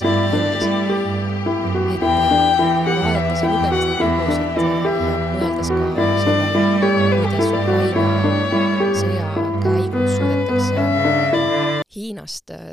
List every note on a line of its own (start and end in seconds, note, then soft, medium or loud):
0.00 1.99 A3 soft
0.00 9.88 B3 medium
0.00 5.94 G4 medium
0.04 0.29 G2 medium
0.04 0.22 E4 medium
0.04 1.14 D5 medium
0.33 0.50 D4 medium
0.61 0.86 G3 medium
0.61 0.79 E4 medium
0.89 1.24 G4 medium
1.04 1.28 G2 medium
1.46 1.63 E4 medium
1.60 1.97 F#2 medium
1.75 1.92 F#4 medium
2.02 2.27 E2 medium
2.02 5.94 E3 medium
2.02 2.19 E4 medium
2.02 2.83 G5 medium
2.31 2.48 D4 medium
2.59 2.84 E3 medium
2.59 2.76 E4 medium
2.87 3.21 G4 medium
2.87 3.16 F#5 medium
3.01 3.26 E2 medium
3.15 3.45 E5 medium
3.43 3.60 E4 medium
3.43 3.72 G5 medium
3.58 3.95 E2 medium
3.71 3.89 F#4 medium
3.71 4.03 F#5 medium
4.00 4.25 E2 medium
4.00 4.17 E4 medium
4.00 4.59 E5 medium
4.28 4.45 D4 medium
4.57 4.81 E3 medium
4.57 4.74 E4 medium
4.57 4.87 D5 medium
4.85 5.19 G4 medium
4.85 5.42 E5 medium
4.99 5.24 E2 medium
5.41 5.59 E4 medium
5.56 5.93 E2 medium
5.70 5.87 F#4 medium
5.97 6.23 G2 medium
5.97 9.88 A3 medium
5.97 6.15 E4 medium
5.97 9.88 G4 medium
5.97 6.84 D5 medium
6.27 6.44 D4 medium
6.55 6.79 G3 medium
6.55 6.72 E4 medium
6.82 7.17 G4 medium
6.82 7.13 C#5 medium
6.97 7.21 G2 medium
7.12 7.27 B4 medium
7.25 7.41 G4 medium
7.39 7.56 E4 medium
7.39 7.55 A4 medium
7.53 7.90 G2 medium
7.53 7.95 D5 medium
7.68 7.85 F#4 medium
7.96 8.20 G2 medium
7.96 8.13 E4 medium
7.96 9.32 C#5 medium
8.24 8.41 D4 medium
8.51 8.76 G3 medium
8.51 8.69 E4 medium
8.80 9.14 G4 medium
8.94 9.19 G2 medium
9.36 9.53 E4 medium
9.51 9.87 G2 medium
9.65 9.82 F#4 medium
9.92 10.41 G2 medium
9.92 10.10 B3 medium
9.92 10.78 B4 medium
10.21 10.38 C#4 medium
10.49 10.73 G2 medium
10.49 10.66 B3 medium
10.77 10.94 C#4 medium
10.77 11.35 E5 medium
10.91 11.40 C#3 medium
11.05 11.22 D4 medium
11.33 11.67 E4 medium
11.33 11.82 D5 medium
11.48 11.72 D3 medium